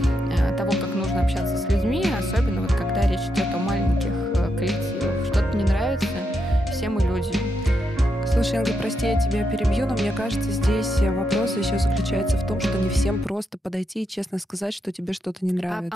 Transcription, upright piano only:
X:1
M:4/4
L:1/8
Q:"Swing 16ths" 1/4=91
K:Bbm
V:1 name="Upright piano"
[DFAB]8 | [DFAd]6- [DFAd] [DFAc] | [EFBc]6- [EFBc] [EFBc] | [DFAd]4- [DFAd] [DFAd]3 |
[DFAB]6 [DFAd]2 |]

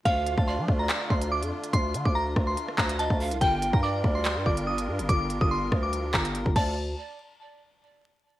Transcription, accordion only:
X:1
M:4/4
L:1/8
Q:1/4=143
K:Dm
V:1 name="Accordion"
F8- | F8- | F8- | F6- F [D,DFA] |
z8 |]
V:2 name="Accordion"
[D,A,D]8- | [D,A,D]8 | [G,DB]8- | [G,DB]6- [G,DB] z |
z8 |]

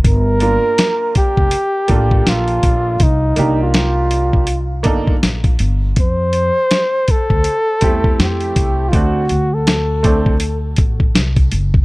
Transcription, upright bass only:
X:1
M:4/4
L:1/16
Q:"Swing 16ths" 1/4=81
K:Gm
V:1 name="Upright bass" clef=bass
G,,,3 z4 F,,, z2 A,,,2 B,,,2 B,,,2 | C,,2 C,,8 G,,,2 B,,,2 G,,,2 | F,,3 z4 D,, z2 =E,,2 F,,2 C,,2 | D,,2 D,,8 A,,,2 C,,2 ^F,,,2 |]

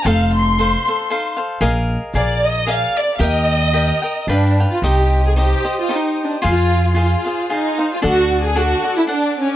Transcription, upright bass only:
X:1
M:3/4
L:1/8
Q:"Swing" 1/4=113
K:Eb
V:1 name="Upright bass" clef=bass
F,,,4 z2 | B,,,2 B,,,4 | E,,4 G,,2 | [K:Fdor] C,,4 z2 |
F,,4 z2 | D,,4 z2 |]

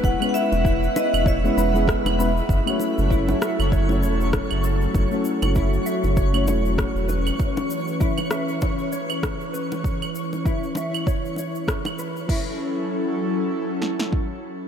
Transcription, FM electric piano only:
X:1
M:4/4
L:1/16
Q:"Swing 16ths" 1/4=98
K:F#m
V:1 name="FM electric piano"
[G,B,CEB] [G,B,CEB]8 [G,B,CEB]2 [G,B,CEG]3 [G,B,CEB] z | z [A,CEFc]8 [A,CEFc]6- [A,CEFc]- | [A,CEFc] [A,CEFc]8 [A,CEFc]4- [A,CEFc] z2 | z16 |
z16 | z16 |]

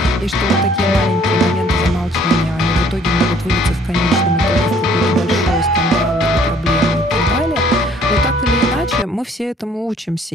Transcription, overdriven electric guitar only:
X:1
M:4/4
L:1/8
Q:"Swing" 1/4=133
K:Emix
V:1 name="Overdriven electric guitar"
[B,,F,A,^D] [B,,F,A,D] z [B,,F,A,D] z [B,,F,A,D] z [B,,F,A,D] | z [E,B,DG] z [E,B,DG] z [E,B,DG] z [E,B,DG] | z [B,,F,A,^D] z [B,,F,A,D] z [B,,F,A,D] z [B,,F,A,D] | z [E,B,DG] z [E,B,DG] z [E,B,DG] z [E,B,DG] |
z [E,B,DG] z [E,B,DG] z [E,B,DG] z [E,B,DG] |]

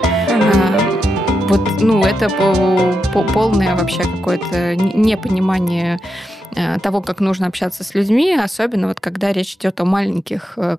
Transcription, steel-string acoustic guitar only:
X:1
M:4/4
L:1/8
Q:1/4=120
K:C
V:1 name="Steel-string acoustic guitar"
C D C z2 C D D | C D C z2 C E E | C D C z2 C z D | C D C z2 C E E |
C D C z2 C D D |]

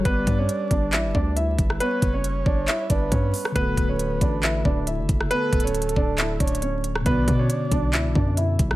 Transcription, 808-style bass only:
X:1
M:4/4
L:1/16
Q:1/4=137
K:Glyd
V:1 name="808-style bass" clef=bass
G,,,2 G,,2 z2 G,,,2 A,,, G,,, D,,4 G,,,2 | z2 F,,,4 G,,,2 z2 G,,,2 G,,2 z2 | D,,,2 D,,,4 A,,,4 D,,,3 F,,, F,,,2 | z2 D,,,4 D,,,4 D,,,6 |
B,,,2 B,,2 z2 B,,,2 C,, B,,, F,,4 B,,,2 |]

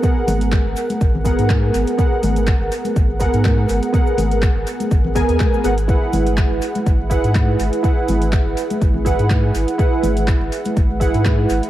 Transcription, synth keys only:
X:1
M:4/4
L:1/8
Q:"Swing 16ths" 1/4=123
K:G#m
V:1 name="Synth keys"
[B,GAf]4- [B,GAf] [B,GAf]3 | [B,GAf]4- [B,GAf] [B,GAf]3 | [B,GAf]4- [B,GAf] [B,GAg]2 [B,GAf] | [EGBf]4- [EGBf] [EGBf]3 |
[EGBf]4- [EGBf] [EGBf]3 | [EGBf]4- [EGBf] [EGBf]3 |]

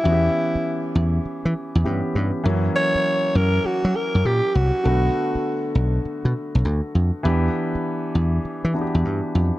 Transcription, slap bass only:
X:1
M:4/4
L:1/16
Q:"Swing 16ths" 1/4=100
K:Bm
V:1 name="Slap bass" clef=bass
E,,2 z4 E,,2 z E, z E,, G,, z G,, z | F,,2 z4 F,,2 z F, z F,, ^A,, z =C,, z | B,,,2 z4 B,,,2 z B,, z B,,, D,, z ^E,, z | E,,2 z4 E,,2 z E, z E,, G,, z ^E,, z |]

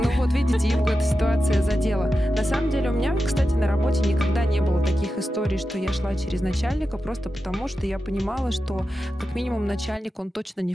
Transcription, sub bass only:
X:1
M:4/4
L:1/16
Q:"Swing 16ths" 1/4=72
K:C#m
V:1 name="Sub bass" clef=bass
C,,8 G,,,8 | C,,8 z4 B,,,2 G,,, C,, | F,,,8 C,,8 |]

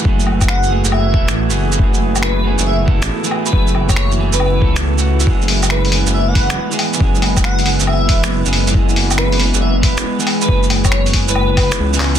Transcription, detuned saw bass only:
X:1
M:4/4
L:1/16
Q:"Swing 16ths" 1/4=138
K:Emix
V:1 name="Detuned saw bass" clef=bass
F,,,6- F,,, F,,,3 E,,, A,,,2 F,,,3 | F,,,6- F,,, F,,,4 A,,, z4 | F,,,6- F,,, F,,,3 C,,6 | F,,,6- F,,, F,,,4 F,,, z4 |
F,,,6- F,,, F,,,3 E,,, F,,,2 F,,,3 | F,,,6- F,,, F,,,4 F,,, z4 | F,,,6- F,,, F,,,4 z C,,4 |]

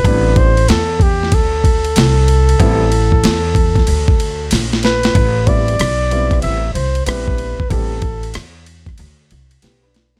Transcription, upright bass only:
X:1
M:4/4
L:1/16
Q:"Swing 16ths" 1/4=94
K:Am
V:1 name="Upright bass" clef=bass
A,,,4 E,,4 D,,4 C,,4 | A,,,4 E,,4 D,,4 _B,,,4 | A,,,4 B,,,4 A,,,2 C,,2 _B,,,3 z | A,,,4 E,,4 D,,2 C,,2 B,,,4 |]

